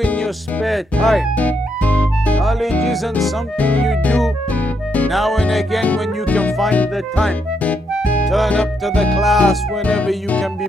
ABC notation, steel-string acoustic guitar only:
X:1
M:4/4
L:1/8
Q:"Swing" 1/4=135
K:E
V:1 name="Steel-string acoustic guitar"
[E,B,DG] z [E,B,DG] z [E,B,DG] z [E,B,DG] z | [D,F,^B,DG] z [D,F,B,DG] z [D,F,B,DG] z [D,F,B,DG] z | [C,E,B,CG] z [C,E,B,CG] z [C,E,B,CG] z [C,E,B,CG] z | [C,E,A,CF] z [C,E,A,CF] z [B,,F,A,DF] z [B,,F,A,DF] z |
[E,B,DG] z [E,B,DG] z [E,B,DG] z [E,B,DG] z | [B,,F,A,DF] z [B,,F,A,DF] z [B,,F,A,DF] z [B,,F,A,DF] z |]